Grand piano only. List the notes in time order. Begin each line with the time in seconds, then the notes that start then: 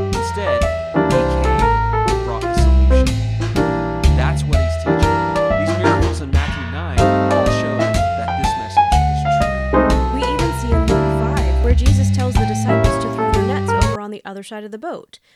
Already playing: G4
0.15 A#4
0.46 D5
0.63 E5
0.94 E3 G3 A#3 D4
1.12 C5
1.45 A4
1.61 A#4
1.93 A4
2.06 F#4
2.10 G4
2.42 F4
2.59 E4
2.90 C4
3.55 E3 G3 A#3 D4
4.54 E5
4.86 E3 G3 A#3 D4 G4
5.03 A#4
5.35 D5
5.51 E5
5.84 E3 G3 A#3 D4 A#4
6.97 G3 A3 C4 D#4 F5
7.31 D5
7.47 D#5
7.79 E5
7.96 F5
8.28 G5
8.44 A5
8.77 G#5
8.92 F#5
9.25 F5
9.40 D#5
9.73 G#3 A3 C4 D#4 C5
9.89 A4
10.22 B4
10.39 A#4
10.72 E4
10.88 G3 A#3 D4 E4
12.37 G5
12.68 G3 A#3 C#4 E4 E5
12.85 C#5
13.18 A4
13.36 G4
13.68 A#4
13.83 C#5